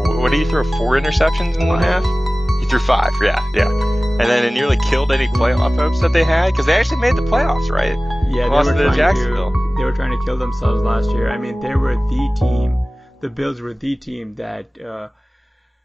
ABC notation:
X:1
M:4/4
L:1/16
Q:1/4=136
K:B
V:1 name="Synth bell"
c'2 b2 b2 g3 g2 b b2 e2 | c'2 b2 b2 c'2 a3 c' c'2 b2 | c'2 b2 b2 g3 g2 b b2 g2 | c'2 b2 b2 c'2 b3 c' c'2 b2 |
c'2 b2 b2 g3 g2 b b2 e2 | c'2 b2 b2 c'2 a3 c' c'2 b2 | c'2 b2 b2 g3 g2 b b2 g2 | f2 z12 z2 |]
V:2 name="Grand piano"
[E,EGB]12- [E,EGB]2 [E,EGA]2 | [F,FGA]16 | [G,GAB]16 | [B,,B,Dc]16 |
[E,EGB]12- [E,EGB]2 [E,EGA]2 | [F,FGA]16 | [G,GAB]16 | [B,,B,Dc]2 z12 z2 |]
V:3 name="808-style bass" clef=bass
E,,,8- E,,,2 E,,,4 E,, E,,, | F,,,2 F,,,4 F,,,8- F,,,2 | G,,,6 z4 G,,,6 | B,,,2 B,,,4 B,,,4- B,,, A,,,2- A,,,/2 B,,,2- B,,,/2 |
E,,,8- E,,,2 E,,,4 E,, E,,, | F,,,2 F,,,4 F,,,8- F,,,2 | G,,,6 z4 G,,,6 | B,,,4 z12 |]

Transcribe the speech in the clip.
What did he throw? Four interceptions in one five. half. He threw five. Yeah, yeah. And then it nearly killed any playoff hopes that they had because they actually made the playoffs, right? Yeah, they, they were trying to they were trying to kill themselves last year. I mean, they were the team. The Bills were the team that uh,